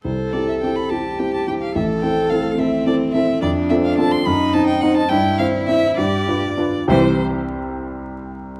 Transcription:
X:1
M:6/8
L:1/16
Q:3/8=71
K:C
V:1 name="Violin"
c2 d e g b a2 g a g f | e2 g2 f2 e2 d2 e2 | d2 e f a c' b2 a g ^f a | g2 f2 e2 d6 |
c2 z8 z2 |]
V:2 name="Cello"
A6 G6 | A6 C6 | D6 ^D6 | E6 G3 z3 |
E,2 z8 z2 |]
V:3 name="Grand piano"
C,,2 [CEG]2 [CEG]2 [CEG]2 [CEG]2 [CEG]2 | A,,,2 [CEA]2 [CEA]2 [CEA]2 [CEA]2 [CEA]2 | F,,2 [CFA]2 [CFA]2 ^F,,2 [C^Dc]2 [CDc]2 | G,,2 [CEc]2 [CEc]2 G,,2 [DFB]2 [DFB]2 |
[C,,C,EGcg]2 z8 z2 |]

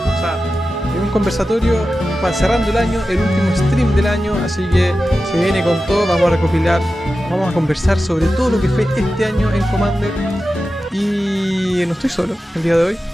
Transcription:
X:1
M:4/4
L:1/16
Q:"Swing" 1/4=154
K:Ephr
V:1 name="Violin"
e6 z8 z2 | z2 c2 d2 e6 z2 ^c2- | ^c6 z8 z2 | z2 c2 d4 e4 d4 |
A12- A2 z2 | [K:Em] z16 | z16 |]
V:2 name="Accordion"
^G12 B2 G2 | A16 | ^G16 | G12 F4 |
E8 D6 z2 | [K:Em] z4 c2 ^A2 B2 c2 =A2 B2 | ^c2 f2 =f2 ^d2 e2 =d2 c2 B2 |]
V:3 name="Steel-string acoustic guitar"
[E,B,D^G]2 z2 [E,B,DG] z [B,DG]2 [E,B,DG]2 z2 [E,B,DG] z3 | [D,F,CDA]2 z2 [D,F,CDA] z [CDA]2 [D,F,CDA]2 z2 [D,F,CDA] z3 | [^C,E,^A,^C^F]2 z2 [C,E,A,CF] z [A,CF]2 [C,E,A,CF]2 z2 [C,E,A,CF] z3 | [F,B,DA]2 z2 [F,B,DA] z [B,DA]2 [F,B,DA]2 z2 [F,B,DA] z3 |
[E,A,DEA]2 z2 [E,A,DEA] z [DEA]2 [E,A,DEA]2 z2 [E,A,DEA] z3 | [K:Em] [E,G,B,F]2 z2 [E,G,B,F] z [G,B,F]2 [E,G,B,F]2 z2 [E,G,B,F] z3 | [E,G,^CEA]2 z2 [E,G,CEA] z [CEA]2 [E,G,CEA]2 z2 [E,G,CEA] z3 |]
V:4 name="Upright bass" clef=bass
E,,8 B,,,8 | D,,8 A,,,8 | ^F,,4 ^C,,4 ^D,,4 E,,4 | F,,4 A,,4 G,,4 F,,4 |
E,,8 B,,,8 | [K:Em] E,,4 D,,4 C,,4 B,,,4 | A,,,8 E,,8 |]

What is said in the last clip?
O sea, un conversatorio para cerrando el año, el último stream del año, así que se viene con todo, vamos a recopilar, vamos a conversar sobre todo lo que fue este año en Commander. Y no estoy solo el día de hoy,